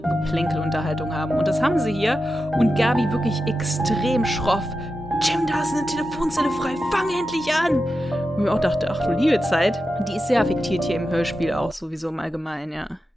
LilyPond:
\new Staff \with { instrumentName = "Grand piano" } { \time 9/8 \key bes \mixolydian \tempo 4. = 46 << { f''8 g''4 ees''8 f''4 g''8 a''4 | aes''8 g''4 aes''8 bes''4 c'''8 bes''4 | c''8 d''8 ees''8 f''8 g''8 f''8 c''8 d''4 | } \\ { aes,,4. <c' ees'>4. <g,, d g c' f'>4. | bes,,4. ees4. <c' f'>4. | f,,4. <d' a'>4. <bes,, d c' d' bes'>4. | } >> }